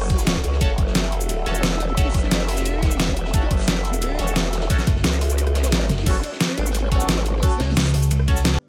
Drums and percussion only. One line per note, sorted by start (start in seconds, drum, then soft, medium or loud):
0.01 cross-stick medium
0.09 kick loud
0.09 closed hi-hat medium
0.09 open hi-hat medium
0.18 snare soft
0.18 shaker medium
0.27 snare loud
0.27 closed hi-hat medium
0.27 ride medium
0.27 shaker soft
0.35 kick medium
0.43 closed hi-hat medium
0.43 ride medium
0.43 shaker soft
0.52 snare medium
0.61 kick loud
0.61 closed hi-hat medium
0.61 ride medium
0.61 shaker medium
0.70 ride soft
0.78 kick loud
0.78 closed hi-hat medium
0.78 ride medium
0.87 snare medium
0.95 snare loud
0.95 closed hi-hat medium
0.95 ride medium
0.95 shaker soft
1.04 cross-stick soft
1.12 closed hi-hat medium
1.12 ride medium
1.21 closed hi-hat soft
1.21 shaker medium
1.29 closed hi-hat medium
1.29 ride medium
1.29 shaker soft
1.46 closed hi-hat medium
1.46 ride medium
1.55 shaker medium
1.63 snare loud
1.63 closed hi-hat medium
1.63 ride medium
1.63 shaker soft
1.72 snare soft
1.80 closed hi-hat medium
1.80 ride medium
1.80 shaker soft
1.97 kick loud
1.97 closed hi-hat medium
1.97 ride medium
1.97 shaker soft
2.14 kick loud
2.14 snare soft
2.14 closed hi-hat medium
2.14 ride medium
2.23 snare medium
2.31 snare loud
2.31 closed hi-hat loud
2.31 ride medium
2.31 shaker medium
2.40 cross-stick soft
2.48 snare loud
2.48 open hi-hat medium
2.48 ride medium
2.57 snare loud
2.57 closed hi-hat soft
2.57 ride medium
2.57 shaker medium
2.66 closed hi-hat loud
2.66 ride medium
2.66 shaker soft
2.82 kick loud
2.82 snare loud
2.82 closed hi-hat medium
2.82 ride medium
2.91 shaker medium
3.00 snare loud
3.00 closed hi-hat medium
3.00 ride medium
3.00 shaker medium
3.08 kick medium
3.17 closed hi-hat medium
3.17 ride medium
3.17 shaker soft
3.25 snare medium
3.34 kick loud
3.34 closed hi-hat medium
3.34 ride medium
3.34 shaker medium
3.42 ride soft
3.51 kick loud
3.51 closed hi-hat medium
3.51 ride medium
3.59 snare medium
3.67 snare loud
3.67 closed hi-hat medium
3.67 ride medium
3.67 shaker medium
3.76 cross-stick soft
3.85 closed hi-hat medium
3.85 ride medium
3.93 closed hi-hat soft
3.93 shaker medium
4.02 closed hi-hat medium
4.02 ride medium
4.02 shaker medium
4.18 closed hi-hat medium
4.18 ride medium
4.27 shaker medium
4.36 snare loud
4.36 closed hi-hat loud
4.36 ride medium
4.36 shaker medium
4.44 snare soft
4.53 snare loud
4.53 closed hi-hat medium
4.53 ride medium
4.53 shaker soft
4.61 snare loud
4.61 ride medium
4.70 kick loud
4.70 snare loud
4.70 closed hi-hat loud
4.70 ride medium
4.70 shaker medium
4.79 snare soft
4.79 shaker soft
4.87 kick loud
4.87 cross-stick soft
4.87 snare soft
4.87 closed hi-hat medium
4.87 ride medium
4.96 snare medium
5.04 snare loud
5.04 closed hi-hat medium
5.04 ride medium
5.04 shaker medium
5.13 cross-stick soft
5.13 shaker soft
5.21 snare medium
5.21 open hi-hat medium
5.21 ride medium
5.30 closed hi-hat soft
5.30 shaker medium
5.38 closed hi-hat loud
5.38 ride medium
5.38 shaker medium
5.47 cross-stick medium
5.47 closed hi-hat soft
5.55 snare loud
5.55 closed hi-hat medium
5.55 ride medium
5.55 shaker soft
5.63 snare loud
5.63 closed hi-hat soft
5.63 ride medium
5.63 shaker medium
5.72 snare loud
5.72 closed hi-hat loud
5.72 ride medium
5.72 shaker medium
5.81 cross-stick soft
5.89 snare loud
5.89 closed hi-hat medium
5.89 ride medium
5.89 shaker soft
5.98 snare loud
5.98 ride medium
6.06 kick loud
6.06 closed hi-hat medium
6.06 crash loud
6.06 ride medium
6.06 shaker soft
6.15 ride soft
6.23 closed hi-hat medium
6.23 ride medium
6.32 snare medium
6.41 snare loud
6.41 closed hi-hat loud
6.41 ride medium
6.41 shaker soft
6.49 cross-stick soft
6.57 closed hi-hat medium
6.57 ride medium
6.66 shaker medium
6.75 closed hi-hat medium
6.75 ride medium
6.75 shaker soft
6.91 kick loud
6.91 closed hi-hat medium
6.91 ride medium
7.00 shaker medium
7.08 snare loud
7.08 closed hi-hat loud
7.08 ride medium
7.08 shaker medium
7.17 snare soft
7.26 closed hi-hat medium
7.26 ride medium
7.26 shaker soft
7.43 kick loud
7.43 closed hi-hat medium
7.43 ride medium
7.43 shaker soft
7.60 cross-stick soft
7.60 snare loud
7.60 closed hi-hat medium
7.60 ride medium
7.69 snare soft
7.77 snare loud
7.77 closed hi-hat loud
7.77 ride medium
7.77 shaker soft
7.85 cross-stick soft
7.85 snare loud
7.85 ride medium
7.93 snare soft
7.93 open hi-hat medium
8.02 ride medium
8.02 shaker medium
8.11 closed hi-hat loud
8.11 ride medium
8.11 shaker soft
8.20 cross-stick medium
8.27 kick loud
8.27 closed hi-hat medium
8.27 open hi-hat medium
8.37 snare soft
8.37 shaker medium
8.44 snare loud
8.44 closed hi-hat medium
8.44 ride medium
8.44 shaker soft